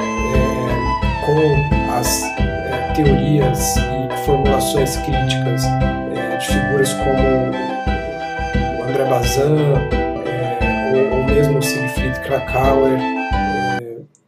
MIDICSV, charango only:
0, 0, Header, 1, 2, 480
1, 0, Start_track
1, 0, Tempo, 683371
1, 1686, Time_signature, 4, 2, 24, 8
1, 9685, End_track
2, 0, Start_track
2, 0, Title_t, "Charango"
2, 0, Program_c, 0, 24
2, 10, Note_on_c, 0, 64, 60
2, 13, Note_on_c, 0, 76, 57
2, 14, Note_on_c, 0, 69, 63
2, 20, Note_on_c, 0, 81, 65
2, 110, Note_off_c, 0, 81, 0
2, 114, Note_off_c, 0, 69, 0
2, 119, Note_on_c, 0, 81, 53
2, 123, Note_on_c, 0, 69, 49
2, 124, Note_off_c, 0, 64, 0
2, 128, Note_off_c, 0, 76, 0
2, 133, Note_on_c, 0, 64, 43
2, 226, Note_off_c, 0, 64, 0
2, 230, Note_off_c, 0, 69, 0
2, 233, Note_on_c, 0, 72, 78
2, 234, Note_off_c, 0, 81, 0
2, 235, Note_on_c, 0, 64, 81
2, 238, Note_on_c, 0, 69, 87
2, 239, Note_on_c, 0, 76, 79
2, 243, Note_on_c, 0, 81, 97
2, 460, Note_off_c, 0, 76, 0
2, 465, Note_off_c, 0, 64, 0
2, 469, Note_off_c, 0, 81, 0
2, 469, Note_on_c, 0, 76, 61
2, 471, Note_off_c, 0, 69, 0
2, 474, Note_on_c, 0, 64, 68
2, 477, Note_on_c, 0, 81, 69
2, 479, Note_off_c, 0, 72, 0
2, 479, Note_on_c, 0, 69, 73
2, 593, Note_off_c, 0, 81, 0
2, 597, Note_off_c, 0, 76, 0
2, 599, Note_off_c, 0, 64, 0
2, 599, Note_off_c, 0, 69, 0
2, 601, Note_on_c, 0, 81, 52
2, 607, Note_on_c, 0, 69, 47
2, 609, Note_on_c, 0, 64, 44
2, 708, Note_off_c, 0, 64, 0
2, 709, Note_off_c, 0, 69, 0
2, 713, Note_off_c, 0, 81, 0
2, 713, Note_on_c, 0, 72, 78
2, 714, Note_on_c, 0, 76, 71
2, 716, Note_on_c, 0, 64, 79
2, 717, Note_on_c, 0, 69, 75
2, 722, Note_on_c, 0, 81, 79
2, 945, Note_off_c, 0, 76, 0
2, 951, Note_off_c, 0, 64, 0
2, 952, Note_off_c, 0, 69, 0
2, 953, Note_on_c, 0, 76, 54
2, 959, Note_off_c, 0, 72, 0
2, 960, Note_off_c, 0, 81, 0
2, 960, Note_on_c, 0, 64, 58
2, 960, Note_on_c, 0, 69, 59
2, 968, Note_on_c, 0, 81, 66
2, 1070, Note_off_c, 0, 81, 0
2, 1079, Note_off_c, 0, 76, 0
2, 1079, Note_on_c, 0, 81, 54
2, 1080, Note_off_c, 0, 69, 0
2, 1082, Note_off_c, 0, 64, 0
2, 1089, Note_on_c, 0, 69, 45
2, 1090, Note_on_c, 0, 64, 42
2, 1197, Note_off_c, 0, 64, 0
2, 1200, Note_off_c, 0, 81, 0
2, 1201, Note_off_c, 0, 69, 0
2, 1202, Note_on_c, 0, 72, 72
2, 1205, Note_on_c, 0, 64, 75
2, 1205, Note_on_c, 0, 76, 72
2, 1209, Note_on_c, 0, 81, 84
2, 1210, Note_on_c, 0, 69, 84
2, 1428, Note_off_c, 0, 76, 0
2, 1435, Note_off_c, 0, 64, 0
2, 1436, Note_on_c, 0, 76, 61
2, 1437, Note_off_c, 0, 81, 0
2, 1438, Note_off_c, 0, 69, 0
2, 1443, Note_on_c, 0, 64, 65
2, 1444, Note_off_c, 0, 72, 0
2, 1445, Note_on_c, 0, 81, 63
2, 1446, Note_on_c, 0, 69, 66
2, 1552, Note_off_c, 0, 81, 0
2, 1553, Note_off_c, 0, 69, 0
2, 1558, Note_off_c, 0, 64, 0
2, 1560, Note_on_c, 0, 81, 53
2, 1561, Note_off_c, 0, 76, 0
2, 1562, Note_on_c, 0, 69, 47
2, 1566, Note_on_c, 0, 64, 45
2, 1655, Note_off_c, 0, 64, 0
2, 1662, Note_off_c, 0, 81, 0
2, 1663, Note_on_c, 0, 67, 77
2, 1663, Note_on_c, 0, 76, 79
2, 1664, Note_on_c, 0, 64, 76
2, 1665, Note_off_c, 0, 69, 0
2, 1665, Note_on_c, 0, 79, 86
2, 1668, Note_on_c, 0, 71, 76
2, 1900, Note_off_c, 0, 64, 0
2, 1900, Note_off_c, 0, 76, 0
2, 1907, Note_off_c, 0, 71, 0
2, 1908, Note_off_c, 0, 79, 0
2, 1908, Note_on_c, 0, 76, 53
2, 1909, Note_on_c, 0, 64, 63
2, 1915, Note_off_c, 0, 67, 0
2, 1915, Note_on_c, 0, 71, 65
2, 1917, Note_on_c, 0, 79, 68
2, 2018, Note_off_c, 0, 79, 0
2, 2024, Note_off_c, 0, 71, 0
2, 2026, Note_on_c, 0, 79, 50
2, 2031, Note_off_c, 0, 64, 0
2, 2033, Note_on_c, 0, 71, 46
2, 2037, Note_off_c, 0, 76, 0
2, 2039, Note_on_c, 0, 64, 47
2, 2141, Note_on_c, 0, 67, 97
2, 2142, Note_off_c, 0, 71, 0
2, 2143, Note_off_c, 0, 79, 0
2, 2144, Note_off_c, 0, 64, 0
2, 2145, Note_on_c, 0, 76, 90
2, 2150, Note_on_c, 0, 71, 90
2, 2151, Note_on_c, 0, 79, 93
2, 2152, Note_on_c, 0, 64, 99
2, 2385, Note_off_c, 0, 76, 0
2, 2393, Note_off_c, 0, 64, 0
2, 2393, Note_off_c, 0, 67, 0
2, 2393, Note_on_c, 0, 76, 68
2, 2396, Note_off_c, 0, 71, 0
2, 2398, Note_off_c, 0, 79, 0
2, 2402, Note_on_c, 0, 64, 73
2, 2405, Note_on_c, 0, 71, 74
2, 2406, Note_on_c, 0, 79, 75
2, 2513, Note_off_c, 0, 79, 0
2, 2516, Note_off_c, 0, 71, 0
2, 2520, Note_off_c, 0, 76, 0
2, 2521, Note_on_c, 0, 79, 55
2, 2522, Note_off_c, 0, 64, 0
2, 2525, Note_on_c, 0, 71, 53
2, 2531, Note_on_c, 0, 64, 49
2, 2632, Note_off_c, 0, 64, 0
2, 2635, Note_off_c, 0, 71, 0
2, 2638, Note_off_c, 0, 79, 0
2, 2641, Note_on_c, 0, 64, 92
2, 2641, Note_on_c, 0, 67, 82
2, 2643, Note_on_c, 0, 71, 93
2, 2643, Note_on_c, 0, 76, 84
2, 2646, Note_on_c, 0, 79, 90
2, 2876, Note_off_c, 0, 76, 0
2, 2881, Note_off_c, 0, 64, 0
2, 2882, Note_off_c, 0, 71, 0
2, 2882, Note_off_c, 0, 79, 0
2, 2883, Note_off_c, 0, 67, 0
2, 2884, Note_on_c, 0, 76, 62
2, 2890, Note_on_c, 0, 64, 65
2, 2890, Note_on_c, 0, 71, 62
2, 2890, Note_on_c, 0, 79, 70
2, 2995, Note_off_c, 0, 79, 0
2, 3004, Note_on_c, 0, 79, 58
2, 3005, Note_off_c, 0, 76, 0
2, 3006, Note_off_c, 0, 71, 0
2, 3008, Note_off_c, 0, 64, 0
2, 3015, Note_on_c, 0, 71, 52
2, 3022, Note_on_c, 0, 64, 45
2, 3122, Note_off_c, 0, 64, 0
2, 3123, Note_off_c, 0, 79, 0
2, 3125, Note_off_c, 0, 71, 0
2, 3127, Note_on_c, 0, 76, 87
2, 3128, Note_on_c, 0, 67, 85
2, 3130, Note_on_c, 0, 64, 92
2, 3132, Note_on_c, 0, 79, 97
2, 3133, Note_on_c, 0, 71, 101
2, 3344, Note_off_c, 0, 76, 0
2, 3349, Note_off_c, 0, 64, 0
2, 3351, Note_off_c, 0, 71, 0
2, 3352, Note_on_c, 0, 76, 63
2, 3356, Note_off_c, 0, 79, 0
2, 3358, Note_on_c, 0, 64, 67
2, 3359, Note_on_c, 0, 71, 72
2, 3364, Note_on_c, 0, 79, 68
2, 3367, Note_off_c, 0, 67, 0
2, 3466, Note_off_c, 0, 79, 0
2, 3473, Note_off_c, 0, 71, 0
2, 3475, Note_on_c, 0, 79, 55
2, 3479, Note_off_c, 0, 76, 0
2, 3482, Note_off_c, 0, 64, 0
2, 3482, Note_on_c, 0, 71, 58
2, 3492, Note_on_c, 0, 64, 47
2, 3592, Note_off_c, 0, 64, 0
2, 3596, Note_on_c, 0, 67, 63
2, 3597, Note_off_c, 0, 79, 0
2, 3597, Note_on_c, 0, 76, 70
2, 3601, Note_on_c, 0, 64, 77
2, 3603, Note_off_c, 0, 71, 0
2, 3605, Note_on_c, 0, 79, 81
2, 3606, Note_on_c, 0, 72, 75
2, 3818, Note_off_c, 0, 76, 0
2, 3821, Note_off_c, 0, 64, 0
2, 3822, Note_off_c, 0, 72, 0
2, 3827, Note_on_c, 0, 76, 54
2, 3828, Note_off_c, 0, 79, 0
2, 3829, Note_on_c, 0, 64, 56
2, 3830, Note_on_c, 0, 72, 58
2, 3836, Note_on_c, 0, 79, 58
2, 3841, Note_off_c, 0, 67, 0
2, 3947, Note_off_c, 0, 79, 0
2, 3950, Note_off_c, 0, 72, 0
2, 3956, Note_off_c, 0, 76, 0
2, 3956, Note_on_c, 0, 79, 45
2, 3957, Note_off_c, 0, 64, 0
2, 3959, Note_on_c, 0, 72, 49
2, 3965, Note_on_c, 0, 64, 38
2, 4070, Note_off_c, 0, 72, 0
2, 4072, Note_off_c, 0, 64, 0
2, 4074, Note_off_c, 0, 79, 0
2, 4075, Note_on_c, 0, 67, 69
2, 4079, Note_on_c, 0, 72, 78
2, 4080, Note_on_c, 0, 64, 70
2, 4082, Note_on_c, 0, 76, 70
2, 4082, Note_on_c, 0, 79, 70
2, 4314, Note_off_c, 0, 76, 0
2, 4316, Note_off_c, 0, 64, 0
2, 4319, Note_off_c, 0, 72, 0
2, 4321, Note_off_c, 0, 67, 0
2, 4322, Note_on_c, 0, 76, 59
2, 4324, Note_off_c, 0, 79, 0
2, 4325, Note_on_c, 0, 64, 58
2, 4328, Note_on_c, 0, 72, 66
2, 4331, Note_on_c, 0, 79, 61
2, 4421, Note_off_c, 0, 79, 0
2, 4426, Note_off_c, 0, 72, 0
2, 4429, Note_on_c, 0, 79, 48
2, 4431, Note_off_c, 0, 64, 0
2, 4434, Note_on_c, 0, 72, 41
2, 4439, Note_on_c, 0, 64, 40
2, 4444, Note_off_c, 0, 76, 0
2, 4541, Note_off_c, 0, 64, 0
2, 4543, Note_off_c, 0, 72, 0
2, 4547, Note_on_c, 0, 67, 70
2, 4548, Note_off_c, 0, 79, 0
2, 4550, Note_on_c, 0, 64, 75
2, 4551, Note_on_c, 0, 76, 74
2, 4552, Note_on_c, 0, 72, 76
2, 4557, Note_on_c, 0, 79, 78
2, 4782, Note_off_c, 0, 76, 0
2, 4788, Note_off_c, 0, 64, 0
2, 4790, Note_on_c, 0, 76, 46
2, 4791, Note_off_c, 0, 72, 0
2, 4792, Note_off_c, 0, 79, 0
2, 4796, Note_off_c, 0, 67, 0
2, 4796, Note_on_c, 0, 64, 56
2, 4799, Note_on_c, 0, 72, 54
2, 4800, Note_on_c, 0, 79, 59
2, 4897, Note_off_c, 0, 79, 0
2, 4903, Note_off_c, 0, 72, 0
2, 4906, Note_on_c, 0, 79, 46
2, 4908, Note_off_c, 0, 64, 0
2, 4911, Note_on_c, 0, 72, 42
2, 4916, Note_on_c, 0, 64, 43
2, 4918, Note_off_c, 0, 76, 0
2, 5031, Note_off_c, 0, 72, 0
2, 5032, Note_off_c, 0, 64, 0
2, 5034, Note_on_c, 0, 67, 69
2, 5036, Note_off_c, 0, 79, 0
2, 5037, Note_on_c, 0, 76, 78
2, 5040, Note_on_c, 0, 64, 77
2, 5040, Note_on_c, 0, 72, 77
2, 5045, Note_on_c, 0, 79, 81
2, 5273, Note_off_c, 0, 76, 0
2, 5275, Note_off_c, 0, 64, 0
2, 5279, Note_off_c, 0, 72, 0
2, 5280, Note_off_c, 0, 67, 0
2, 5281, Note_on_c, 0, 76, 54
2, 5283, Note_off_c, 0, 79, 0
2, 5284, Note_on_c, 0, 64, 58
2, 5288, Note_on_c, 0, 72, 65
2, 5291, Note_on_c, 0, 79, 56
2, 5392, Note_off_c, 0, 79, 0
2, 5395, Note_off_c, 0, 72, 0
2, 5399, Note_off_c, 0, 64, 0
2, 5400, Note_on_c, 0, 79, 51
2, 5403, Note_off_c, 0, 76, 0
2, 5404, Note_on_c, 0, 72, 45
2, 5407, Note_on_c, 0, 64, 39
2, 5523, Note_off_c, 0, 79, 0
2, 5523, Note_on_c, 0, 67, 67
2, 5524, Note_off_c, 0, 64, 0
2, 5524, Note_off_c, 0, 72, 0
2, 5527, Note_on_c, 0, 71, 79
2, 5531, Note_on_c, 0, 76, 73
2, 5531, Note_on_c, 0, 79, 82
2, 5533, Note_on_c, 0, 64, 79
2, 5749, Note_off_c, 0, 76, 0
2, 5755, Note_off_c, 0, 64, 0
2, 5757, Note_on_c, 0, 76, 50
2, 5759, Note_off_c, 0, 71, 0
2, 5762, Note_off_c, 0, 79, 0
2, 5764, Note_off_c, 0, 67, 0
2, 5764, Note_on_c, 0, 64, 58
2, 5767, Note_on_c, 0, 71, 54
2, 5770, Note_on_c, 0, 79, 54
2, 5866, Note_off_c, 0, 79, 0
2, 5870, Note_off_c, 0, 71, 0
2, 5874, Note_on_c, 0, 79, 46
2, 5876, Note_off_c, 0, 64, 0
2, 5879, Note_on_c, 0, 71, 48
2, 5881, Note_off_c, 0, 76, 0
2, 5884, Note_on_c, 0, 64, 42
2, 5985, Note_off_c, 0, 64, 0
2, 5988, Note_off_c, 0, 79, 0
2, 5991, Note_off_c, 0, 71, 0
2, 5991, Note_on_c, 0, 67, 76
2, 5992, Note_on_c, 0, 76, 77
2, 5993, Note_on_c, 0, 64, 90
2, 5996, Note_on_c, 0, 79, 88
2, 5999, Note_on_c, 0, 71, 91
2, 6225, Note_off_c, 0, 76, 0
2, 6232, Note_off_c, 0, 64, 0
2, 6233, Note_off_c, 0, 71, 0
2, 6233, Note_on_c, 0, 76, 61
2, 6238, Note_off_c, 0, 67, 0
2, 6240, Note_on_c, 0, 64, 65
2, 6241, Note_off_c, 0, 79, 0
2, 6241, Note_on_c, 0, 71, 73
2, 6249, Note_on_c, 0, 79, 67
2, 6351, Note_off_c, 0, 79, 0
2, 6356, Note_off_c, 0, 71, 0
2, 6359, Note_off_c, 0, 76, 0
2, 6359, Note_on_c, 0, 79, 56
2, 6363, Note_off_c, 0, 64, 0
2, 6365, Note_on_c, 0, 71, 57
2, 6370, Note_on_c, 0, 64, 48
2, 6479, Note_off_c, 0, 64, 0
2, 6480, Note_off_c, 0, 71, 0
2, 6481, Note_on_c, 0, 67, 73
2, 6482, Note_off_c, 0, 79, 0
2, 6484, Note_on_c, 0, 76, 84
2, 6488, Note_on_c, 0, 64, 92
2, 6489, Note_on_c, 0, 71, 89
2, 6490, Note_on_c, 0, 79, 90
2, 6712, Note_off_c, 0, 76, 0
2, 6713, Note_off_c, 0, 64, 0
2, 6719, Note_off_c, 0, 71, 0
2, 6719, Note_off_c, 0, 79, 0
2, 6720, Note_on_c, 0, 76, 63
2, 6721, Note_on_c, 0, 64, 61
2, 6723, Note_off_c, 0, 67, 0
2, 6727, Note_on_c, 0, 71, 63
2, 6728, Note_on_c, 0, 79, 62
2, 6837, Note_off_c, 0, 71, 0
2, 6837, Note_off_c, 0, 79, 0
2, 6842, Note_off_c, 0, 76, 0
2, 6843, Note_off_c, 0, 64, 0
2, 6845, Note_on_c, 0, 71, 51
2, 6846, Note_on_c, 0, 79, 53
2, 6852, Note_on_c, 0, 64, 48
2, 6955, Note_off_c, 0, 71, 0
2, 6956, Note_off_c, 0, 64, 0
2, 6960, Note_on_c, 0, 76, 89
2, 6961, Note_off_c, 0, 79, 0
2, 6962, Note_on_c, 0, 67, 78
2, 6963, Note_on_c, 0, 71, 91
2, 6964, Note_on_c, 0, 64, 84
2, 6970, Note_on_c, 0, 79, 81
2, 7193, Note_off_c, 0, 64, 0
2, 7193, Note_off_c, 0, 76, 0
2, 7195, Note_off_c, 0, 71, 0
2, 7199, Note_off_c, 0, 79, 0
2, 7201, Note_on_c, 0, 76, 64
2, 7202, Note_on_c, 0, 64, 66
2, 7203, Note_off_c, 0, 67, 0
2, 7204, Note_on_c, 0, 71, 75
2, 7207, Note_on_c, 0, 79, 72
2, 7319, Note_off_c, 0, 79, 0
2, 7323, Note_off_c, 0, 64, 0
2, 7323, Note_off_c, 0, 76, 0
2, 7324, Note_off_c, 0, 71, 0
2, 7327, Note_on_c, 0, 79, 47
2, 7334, Note_on_c, 0, 71, 46
2, 7343, Note_on_c, 0, 64, 40
2, 7446, Note_off_c, 0, 79, 0
2, 7448, Note_off_c, 0, 64, 0
2, 7449, Note_off_c, 0, 71, 0
2, 7450, Note_on_c, 0, 72, 69
2, 7451, Note_on_c, 0, 76, 82
2, 7457, Note_on_c, 0, 64, 71
2, 7458, Note_on_c, 0, 81, 82
2, 7459, Note_on_c, 0, 69, 84
2, 7672, Note_off_c, 0, 76, 0
2, 7677, Note_off_c, 0, 64, 0
2, 7677, Note_off_c, 0, 69, 0
2, 7681, Note_on_c, 0, 76, 48
2, 7686, Note_on_c, 0, 64, 52
2, 7686, Note_on_c, 0, 69, 54
2, 7687, Note_off_c, 0, 72, 0
2, 7687, Note_off_c, 0, 81, 0
2, 7695, Note_on_c, 0, 81, 58
2, 7798, Note_off_c, 0, 81, 0
2, 7803, Note_off_c, 0, 69, 0
2, 7803, Note_off_c, 0, 76, 0
2, 7805, Note_off_c, 0, 64, 0
2, 7806, Note_on_c, 0, 81, 53
2, 7812, Note_on_c, 0, 69, 45
2, 7813, Note_on_c, 0, 64, 44
2, 7912, Note_off_c, 0, 69, 0
2, 7914, Note_off_c, 0, 64, 0
2, 7916, Note_off_c, 0, 81, 0
2, 7919, Note_on_c, 0, 76, 81
2, 7921, Note_on_c, 0, 69, 84
2, 7923, Note_on_c, 0, 64, 75
2, 7923, Note_on_c, 0, 72, 79
2, 7925, Note_on_c, 0, 81, 79
2, 8145, Note_off_c, 0, 76, 0
2, 8148, Note_off_c, 0, 64, 0
2, 8154, Note_on_c, 0, 76, 62
2, 8155, Note_off_c, 0, 69, 0
2, 8155, Note_off_c, 0, 81, 0
2, 8156, Note_on_c, 0, 64, 59
2, 8163, Note_off_c, 0, 72, 0
2, 8163, Note_on_c, 0, 69, 64
2, 8164, Note_on_c, 0, 81, 64
2, 8263, Note_off_c, 0, 81, 0
2, 8266, Note_off_c, 0, 69, 0
2, 8272, Note_on_c, 0, 81, 51
2, 8274, Note_off_c, 0, 64, 0
2, 8275, Note_on_c, 0, 69, 52
2, 8279, Note_off_c, 0, 76, 0
2, 8283, Note_on_c, 0, 64, 44
2, 8395, Note_off_c, 0, 64, 0
2, 8398, Note_off_c, 0, 81, 0
2, 8399, Note_on_c, 0, 72, 67
2, 8400, Note_off_c, 0, 69, 0
2, 8403, Note_on_c, 0, 76, 72
2, 8404, Note_on_c, 0, 64, 78
2, 8405, Note_on_c, 0, 81, 86
2, 8408, Note_on_c, 0, 69, 77
2, 8631, Note_off_c, 0, 64, 0
2, 8631, Note_off_c, 0, 76, 0
2, 8636, Note_off_c, 0, 69, 0
2, 8639, Note_on_c, 0, 64, 56
2, 8640, Note_on_c, 0, 76, 51
2, 8642, Note_off_c, 0, 72, 0
2, 8642, Note_off_c, 0, 81, 0
2, 8645, Note_on_c, 0, 69, 57
2, 8650, Note_on_c, 0, 81, 59
2, 8759, Note_off_c, 0, 81, 0
2, 8762, Note_off_c, 0, 64, 0
2, 8762, Note_off_c, 0, 76, 0
2, 8764, Note_off_c, 0, 69, 0
2, 8767, Note_on_c, 0, 81, 47
2, 8772, Note_on_c, 0, 69, 45
2, 8779, Note_on_c, 0, 64, 41
2, 8871, Note_off_c, 0, 64, 0
2, 8874, Note_off_c, 0, 69, 0
2, 8876, Note_on_c, 0, 72, 67
2, 8878, Note_on_c, 0, 76, 80
2, 8880, Note_off_c, 0, 81, 0
2, 8880, Note_on_c, 0, 64, 73
2, 8882, Note_on_c, 0, 69, 73
2, 8888, Note_on_c, 0, 81, 81
2, 9117, Note_off_c, 0, 76, 0
2, 9120, Note_off_c, 0, 64, 0
2, 9120, Note_off_c, 0, 72, 0
2, 9123, Note_off_c, 0, 69, 0
2, 9125, Note_on_c, 0, 76, 58
2, 9126, Note_off_c, 0, 81, 0
2, 9128, Note_on_c, 0, 64, 57
2, 9135, Note_on_c, 0, 69, 61
2, 9137, Note_on_c, 0, 81, 68
2, 9236, Note_off_c, 0, 81, 0
2, 9239, Note_off_c, 0, 69, 0
2, 9243, Note_off_c, 0, 64, 0
2, 9244, Note_on_c, 0, 81, 49
2, 9245, Note_off_c, 0, 76, 0
2, 9248, Note_on_c, 0, 69, 45
2, 9252, Note_on_c, 0, 64, 41
2, 9356, Note_off_c, 0, 69, 0
2, 9357, Note_off_c, 0, 64, 0
2, 9358, Note_off_c, 0, 81, 0
2, 9359, Note_on_c, 0, 67, 70
2, 9359, Note_on_c, 0, 74, 78
2, 9360, Note_on_c, 0, 71, 73
2, 9361, Note_on_c, 0, 83, 86
2, 9362, Note_on_c, 0, 79, 73
2, 9602, Note_off_c, 0, 67, 0
2, 9602, Note_off_c, 0, 71, 0
2, 9602, Note_off_c, 0, 74, 0
2, 9603, Note_off_c, 0, 79, 0
2, 9603, Note_off_c, 0, 83, 0
2, 9613, Note_on_c, 0, 79, 54
2, 9618, Note_on_c, 0, 71, 50
2, 9623, Note_on_c, 0, 74, 55
2, 9625, Note_on_c, 0, 83, 64
2, 9685, Note_off_c, 0, 71, 0
2, 9685, Note_off_c, 0, 74, 0
2, 9685, Note_off_c, 0, 79, 0
2, 9685, Note_off_c, 0, 83, 0
2, 9685, End_track
0, 0, End_of_file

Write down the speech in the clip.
é, com as é, teorias e formulações críticas de figuras como o André Bazin é, ou, ou, mesmo Siegfried Krakauer, é,